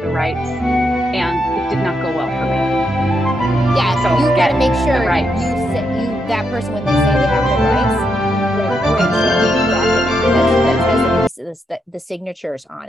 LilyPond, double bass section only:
\new Staff \with { instrumentName = "Double bass section" } { \clef bass \time 2/4 \key c \lydian \tempo 4 = 107 e,,4 d,4 | c,4 c,4 | \key c \major c,4 g,,4 | b,,4 b,,4 |
c,4 f,,4 | g,,4 g,,4 | d,8 c,16 r16 c,16 r16 b,,16 r16 | g,,4~ g,,16 r16 d,16 r16 |
f,,2 | e,,4 f,,4 | }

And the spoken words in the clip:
the rights and it did not go well for me. Yeah, so you got to make sure you say you that person when they say they have the rights, right, great, show me the document that that has the pieces that the signatures on